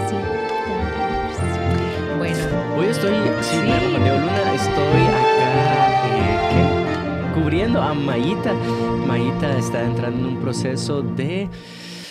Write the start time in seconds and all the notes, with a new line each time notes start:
Already playing: A#3 G4 A4 D5 G5
0.07 G2
0.21 D#2 G4 A4 C5 A5
0.51 C5
0.66 D#2
0.79 D#2 G4 A#4 G5
0.94 D#2
1.09 D#2
1.23 D#2
1.36 F1 F2 A3 F4 A4 D#5 F5
1.66 F1 F2
1.80 F2
1.92 F1 F2 D#4 C5 D#5
2.06 F2 D4 D5
2.21 F1 F2 C4 C5
2.37 F2
2.50 A#1 A#2 A#3 D4 A#4 D5
2.79 C4 C5
2.94 A#2
3.08 A#1 A#2 D4 D5
3.23 A#2 D#4 D#5
3.37 A#1 A#2 F4 F5
3.53 A#2
3.67 G1 G2 F4 D5 F5
3.82 D#4 D#5
3.97 G1 G2 F4 F5
4.13 G2
4.27 G1 G2 G4 C5 G5
4.44 G2
4.59 G1 G2 A#4
4.75 G2
4.89 C2 C3 G3 A4 D#5 A5
5.24 G4
5.38 C3
5.52 C2 C3 D#4 G4 G5
5.70 C3
5.85 C2 C3
6.02 C3
6.17 F1 F2 A3 F4 F5
6.26 F2
6.35 F2
6.44 F2
6.51 F1 F2
6.61 F2
6.69 F2
6.78 F2
6.85 F1 F2 D#4 A4 D#5
6.96 F2
7.02 F2 D4 D5
7.15 F2
7.20 F1 F2 C4 C5
7.33 F2
7.40 F2
7.56 A#1 A#2 A#3 F4 A#4 D5 A#5
7.62 A#2
7.69 A#2
7.76 A#2
7.83 A#2
7.90 A#2
7.97 A#2
8.05 A#2
8.12 A#2
8.19 A#2
8.26 A#2
8.32 A#2
8.39 A#2
8.46 A#2
8.53 A#2
8.59 A#2
8.66 A#2
8.73 A#2
8.80 A#2
8.86 A#2
8.93 A#2
8.99 A#2
9.06 A#2
9.12 A#2
9.18 A#2
9.26 A#2
9.32 A#2
9.39 A#2
9.46 A#2
9.52 A#2
9.60 A#2
9.67 A#2
9.73 A#2
9.80 A#2
9.87 A#2
9.93 A#2
10.00 A#2
10.06 A#2
10.13 A#2
10.20 A#2
10.27 A#2
10.34 A#2
10.40 A#2
10.46 A#2
10.53 A#2
10.59 A#2
10.66 A#2
10.72 A#2
10.80 A#2
10.86 A#2
10.93 A#2
11.00 A#2
11.06 A#2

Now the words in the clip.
sí, te dan calambres. Bueno. Hoy estoy, sí, me llamo Juan Diego Luna, estoy acá, eh, ¿qué? Cubriendo a Mayita. Mayita está entrando en un proceso de...